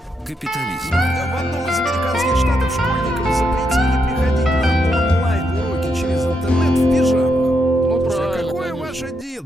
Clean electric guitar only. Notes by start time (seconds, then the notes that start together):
0.46 A4
0.93 G5
1.68 F5
1.86 D5
2.15 C5
2.61 C5
2.79 C5
3.26 A4
3.71 G5
4.46 E5
4.63 G5
4.93 F5